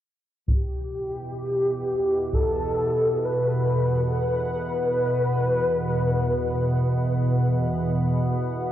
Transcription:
0.48 synth drone E2 B2, analog synth pad E4, taiko
0.52 soft synth lead G4
1.57 analog synth pad B4
2.24 analog synth pad F#5
2.33 soft synth lead A4, taiko
3.25 soft synth lead B4
4.19 soft synth lead B4

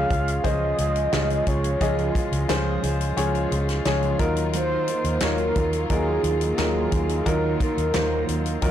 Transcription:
Already playing: steel-string acoustic guitar C#3 F3 G#3 F4, upright piano C#3 C#4 F4 G#4 C#5, string section C#3 F3 G#3 F4, soft synth lead F5
0.10 fingered electric bass C#2, steel-string acoustic guitar G#3 F4 G#4, kick, closed hi-hat
0.28 closed hi-hat
0.44 fingered electric bass C#2, steel-string acoustic guitar F3 G#3 F4 G#4, upright piano C#4 F4 G#4 C5, soft synth lead D#5, kick, closed hi-hat
0.78 fingered electric bass C#2, steel-string acoustic guitar G#3 F4 G#4, closed hi-hat
0.96 closed hi-hat
1.12 fingered electric bass C#2, steel-string acoustic guitar C#3 F3 G#3 F4 G#4, upright piano C#4 F4 G#4 D#5, snare, clap, closed hi-hat
1.30 closed hi-hat
1.46 fingered electric bass C#2, steel-string acoustic guitar G#3 F4 G#4, soft synth lead C#5, kick, closed hi-hat
1.64 closed hi-hat
1.81 fingered electric bass C#2, steel-string acoustic guitar C#3 F3 G#3 F4 G#4, upright piano C#3 C#4 F4 G#4 D#5, kick, closed hi-hat
1.99 closed hi-hat
2.15 steel-string acoustic guitar G#3 F4 G#4, kick, closed hi-hat
2.32 fingered electric bass C#2, closed hi-hat
2.49 fingered electric bass C#2, steel-string acoustic guitar C#3 F3 G#3 F4 G#4, upright piano C#4 F4 G#4 C5, snare, clap, closed hi-hat
2.82 fingered electric bass C#2, steel-string acoustic guitar G#3 F4 G#4, closed hi-hat
3.01 closed hi-hat
3.17 fingered electric bass C#2, steel-string acoustic guitar F3 G#3 F4 G#4, upright piano C#4 F4 G#4 C#5, closed hi-hat
3.35 closed hi-hat
3.51 fingered electric bass C#2, steel-string acoustic guitar G#3 F4 G#4, closed hi-hat
3.69 snare, closed hi-hat
3.85 fingered electric bass C#2, steel-string acoustic guitar C#3 F3 G#3 F4 G#4, upright piano C#4 F4 G#4 C#5, snare, clap, closed hi-hat
4.03 closed hi-hat
4.19 fingered electric bass D#2, string section D#3 F#3 A#3, upright piano D#3 F#3 D#4 F4 A#4, steel-string acoustic guitar A#3 D#4 F4, kick, closed hi-hat
4.36 closed hi-hat
4.53 steel-string acoustic guitar D#3 F#3 A#3 D#4 F4, soft synth lead C5, closed hi-hat
4.87 steel-string acoustic guitar A#3 D#4 F4, closed hi-hat
5.04 fingered electric bass D#2, closed hi-hat
5.20 fingered electric bass D#2, steel-string acoustic guitar D#3 F#3 A#3 D#4 F4, upright piano F#3 D#4 F4 C#5, soft synth lead A#4, snare, clap, closed hi-hat
5.38 closed hi-hat
5.55 fingered electric bass D#2, steel-string acoustic guitar A#3 D#4 F4, kick, closed hi-hat
5.73 closed hi-hat
5.89 fingered electric bass D#2, steel-string acoustic guitar F#3 A#3 D#4 F4, upright piano F#3 D#4 F4 A#4, soft synth lead G#4, kick, closed hi-hat
6.23 fingered electric bass D#2, steel-string acoustic guitar A#3 D#4 F4, closed hi-hat
6.41 closed hi-hat
6.58 fingered electric bass D#2, steel-string acoustic guitar D#3 F#3 A#3 D#4 F4, upright piano F#3 D#4 F4 A#4, soft synth lead G#4, snare, clap, closed hi-hat
6.91 fingered electric bass D#2, upright piano D#3, steel-string acoustic guitar A#3 D#4 F4, kick, closed hi-hat
7.09 closed hi-hat
7.26 fingered electric bass D#2, steel-string acoustic guitar D#3 F#3 A#3 D#4 F4, upright piano F#3 D#4 F4 A#4, soft synth lead A#4, kick, closed hi-hat
7.60 steel-string acoustic guitar A#3 D#4 F4, soft synth lead A#4, kick, closed hi-hat
7.77 fingered electric bass D#2, closed hi-hat
7.93 fingered electric bass D#2, steel-string acoustic guitar D#3 F#3 A#3 D#4 F4, upright piano F#3 D#4 F4 C5, snare, clap, closed hi-hat
8.27 fingered electric bass D#2, steel-string acoustic guitar A#3 D#4 F4, closed hi-hat
8.46 closed hi-hat
8.61 fingered electric bass D#2, steel-string acoustic guitar F#3 A#3 D#4 F4, upright piano F#3 D#4 F4 A#4, kick, closed hi-hat

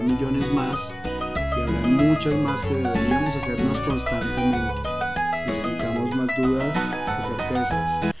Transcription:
0.08 upright bass B1, steel-string acoustic guitar B2, fiddle B4
0.40 steel-string acoustic guitar F#3 B3 D#4 F#4
0.72 upright bass A1, steel-string acoustic guitar F#2, mandolin D#5
0.90 mandolin F#4
1.04 upright bass B1, steel-string acoustic guitar F#3 B3 D#4 F#4, mandolin B4
1.21 mandolin D#5
1.35 upright bass C#2, steel-string acoustic guitar C#3, fiddle G#4, mandolin E5
1.52 mandolin D#5
1.67 steel-string acoustic guitar E3 G#3 C#4 E4, mandolin B4
1.84 mandolin D#5
1.99 upright bass D#2, steel-string acoustic guitar A2, mandolin E5
2.16 mandolin D#5
2.30 upright bass E2, steel-string acoustic guitar G#2, mandolin C#5
2.48 mandolin B4
2.62 steel-string acoustic guitar F#2, upright bass F#2, mandolin A4, fiddle C#5
2.74 mandolin C#5
2.85 mandolin F#5
2.94 upright bass F#1, steel-string acoustic guitar F#3 A3 C#4 F#4, mandolin A5
3.10 steel-string acoustic guitar C#4 F#4, mandolin G#5
3.26 upright bass G#1, steel-string acoustic guitar C#3, mandolin A5
3.43 mandolin C#6
3.57 upright bass A1, steel-string acoustic guitar F#3 A3 C#4 F#4
3.74 steel-string acoustic guitar C#4 F#4, mandolin D5
3.82 fiddle C#5
3.90 upright bass B1, steel-string acoustic guitar B2, fiddle B4, mandolin D#5
4.06 mandolin E5
4.21 upright bass B1, steel-string acoustic guitar F#3 B3 D#4 F#4, mandolin F#5
4.37 steel-string acoustic guitar D#4 F#4, mandolin G5
4.53 upright bass C#2, steel-string acoustic guitar G#2, mandolin F#5
4.69 mandolin B4
4.84 upright bass D#2, steel-string acoustic guitar F#2, fiddle B4, mandolin D#5
5.01 mandolin F#5
5.16 steel-string acoustic guitar E2, upright bass E2, fiddle G#4, mandolin G#5
5.33 mandolin E5
5.48 steel-string acoustic guitar E3 G#3 B3 E4, mandolin C#5
5.64 steel-string acoustic guitar B3 E4, mandolin D#5
5.79 upright bass B1, steel-string acoustic guitar G#2, mandolin E5
5.96 mandolin G#4
6.11 steel-string acoustic guitar A2, mandolin B4
6.29 mandolin E5
6.43 upright bass B1, steel-string acoustic guitar B2, five-string banjo F#4, fiddle B4, mandolin D#5
6.60 five-string banjo D#4, mandolin E5
6.74 steel-string acoustic guitar F#3 B3 D#4 F#4, mandolin B3 F#4 D#5 F#5 B5, five-string banjo A4
6.91 five-string banjo D#4, steel-string acoustic guitar D#4 F#4, mandolin G#5
7.07 upright bass F#1, steel-string acoustic guitar G#2, five-string banjo A4, mandolin F#5
7.24 five-string banjo F#4, mandolin B4
7.38 steel-string acoustic guitar F#2, mandolin B3 F#4 D#5 B5, five-string banjo D#4
7.55 five-string banjo B3, mandolin F#5
7.70 steel-string acoustic guitar E2, upright bass E2, five-string banjo E4, fiddle B4, mandolin G#5
8.02 steel-string acoustic guitar E3 G#3 B3 E4, mandolin B3 E4 B4 G#5, five-string banjo E4

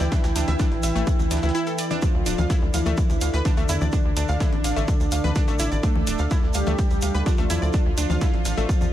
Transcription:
Already playing: supersaw synth E3 E4, analog synth pad E4 B4 G5
0.00 analog synth bass D2, synth arpeggio sound D5, snare, closed hi-hat, shekere
0.12 synth arpeggio sound D4, kick, snare, closed hi-hat, shekere
0.24 analog synth bass D2, snare, closed hi-hat, shekere
0.36 analog synth bass D2, synth arpeggio sound D4, snare, closed hi-hat, open hi-hat, shekere
0.48 analog synth bass D2, synth arpeggio sound E5, snare, closed hi-hat, low conga, shekere
0.59 synth arpeggio sound D4, kick, snare, closed hi-hat, shekere
0.72 analog synth bass A1, closed hi-hat
0.83 analog synth bass A1, synth arpeggio sound E5, open hi-hat, shekere
0.95 analog synth bass A1, synth arpeggio sound A3, shekere
1.07 kick, closed hi-hat, shekere
1.19 analog synth bass D2, low conga, shekere
1.31 analog synth bass D2, synth arpeggio sound D4, snare, closed hi-hat, open hi-hat, shekere
1.37 snare, closed hi-hat
1.43 analog synth bass D2, synth arpeggio sound E4, snare, closed hi-hat, shekere
1.49 snare, closed hi-hat
1.55 synth arpeggio sound E4, closed hi-hat, shekere
1.67 synth arpeggio sound A4, closed hi-hat, shekere
1.78 synth arpeggio sound D5, closed hi-hat, open hi-hat, shekere
1.91 synth arpeggio sound D4, snare, low conga, shekere
2.02 supersaw synth F3 F4, analog synth pad D4 A4 D5, kick, closed hi-hat, shekere
2.14 analog synth bass D2
2.26 analog synth bass D1, synth arpeggio sound D4, closed hi-hat, open hi-hat, shekere
2.38 analog synth bass D2, synth arpeggio sound F5, closed hi-hat, low conga, shekere
2.50 synth arpeggio sound E4, kick, snare, closed hi-hat, shekere
2.62 analog synth bass D2, snare
2.74 analog synth bass D2, supersaw synth E3 E4, synth arpeggio sound F5, closed hi-hat, open hi-hat, shekere
2.86 analog synth bass D2, synth arpeggio sound A3, shekere
2.97 kick, closed hi-hat, shekere
3.10 analog synth bass D2, closed hi-hat, low conga, shekere
3.21 analog synth bass D2, synth arpeggio sound F5, closed hi-hat, open hi-hat, shekere
3.33 analog synth bass D2, synth arpeggio sound B4, snare, shekere
3.45 supersaw synth D3 D4, synth arpeggio sound D4, kick, snare, closed hi-hat, shekere
3.57 analog synth bass D2, synth arpeggio sound A3, shekere
3.69 analog synth bass E2, synth arpeggio sound E4, closed hi-hat, open hi-hat, shekere
3.81 analog synth bass D2, synth arpeggio sound D5, low conga, shekere
3.92 synth arpeggio sound D4, kick, closed hi-hat, shekere
4.05 analog synth bass D2
4.17 analog synth bass D2, synth arpeggio sound D4, closed hi-hat, open hi-hat, shekere
4.28 analog synth bass D2, synth arpeggio sound F5, shekere
4.40 synth arpeggio sound E4, kick, snare, closed hi-hat, shekere
4.53 analog synth bass A1, closed hi-hat, low conga
4.64 analog synth bass A1, synth arpeggio sound F5, open hi-hat, shekere
4.76 analog synth bass A1, synth arpeggio sound A3, shekere
4.88 kick, closed hi-hat, shekere
5.00 analog synth bass D2, shekere
5.12 analog synth bass D2, synth arpeggio sound F5, closed hi-hat, open hi-hat, shekere
5.24 analog synth bass D2, synth arpeggio sound B4, low conga, shekere
5.35 synth arpeggio sound D4, kick, snare, closed hi-hat, shekere
5.48 analog synth bass A1, synth arpeggio sound A3, shekere
5.59 analog synth bass A1, synth arpeggio sound E4, closed hi-hat, open hi-hat, shekere
5.72 analog synth bass A1, synth arpeggio sound D5, closed hi-hat, shekere
5.83 supersaw synth A3 A4, synth arpeggio sound D4, kick, closed hi-hat, shekere
5.95 analog synth bass D2, low conga
6.07 analog synth bass D1, synth arpeggio sound D4, closed hi-hat, open hi-hat, shekere
6.18 analog synth bass D2, synth arpeggio sound F5, closed hi-hat, shekere
6.31 synth arpeggio sound E4, kick, snare, closed hi-hat, shekere
6.43 analog synth bass D2, snare
6.54 analog synth bass D2, supersaw synth G3 G4, synth arpeggio sound F5, closed hi-hat, open hi-hat, shekere
6.66 analog synth bass D2, synth arpeggio sound A3, low conga, shekere
6.79 kick, closed hi-hat, shekere
6.90 analog synth bass D2, closed hi-hat, shekere
7.02 analog synth bass D2, synth arpeggio sound F5, closed hi-hat, open hi-hat, shekere
7.14 analog synth bass D2, synth arpeggio sound B4, snare, shekere
7.26 supersaw synth F3 F4, synth arpeggio sound D4, kick, snare, closed hi-hat, shekere
7.37 analog synth bass D2, synth arpeggio sound A3, low conga, shekere
7.50 analog synth bass E2, synth arpeggio sound E4, closed hi-hat, open hi-hat, shekere
7.62 analog synth bass D2, synth arpeggio sound D5, shekere
7.73 synth arpeggio sound D4, kick, closed hi-hat, shekere
7.86 analog synth bass D2
7.98 analog synth bass D2, synth arpeggio sound D4, closed hi-hat, open hi-hat, shekere
8.10 analog synth bass D2, synth arpeggio sound F5, low conga, shekere
8.21 synth arpeggio sound E4, kick, snare, closed hi-hat, shekere
8.34 analog synth bass A1, closed hi-hat
8.45 analog synth bass A1, synth arpeggio sound F5, open hi-hat, shekere
8.57 analog synth bass A1, synth arpeggio sound A3, shekere
8.69 kick, closed hi-hat, shekere
8.81 analog synth bass E2, low conga, shekere

